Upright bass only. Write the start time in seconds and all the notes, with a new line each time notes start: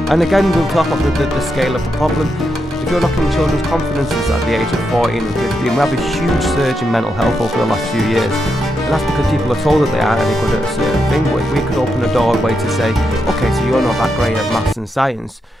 Already playing: D#2
0.53 A#1
1.00 D2
1.77 A1
2.24 F1
3.02 C2
3.48 G1
4.26 D2
4.57 A#1
4.72 A1
5.50 D#2
5.97 D2
6.28 D2
6.44 D2
7.22 D2
7.99 G2
8.46 C2
9.23 G2
9.70 G2
10.47 D2
10.94 C2
11.71 G2
12.18 G2
12.95 D2
13.42 C2
14.19 G2
14.66 G2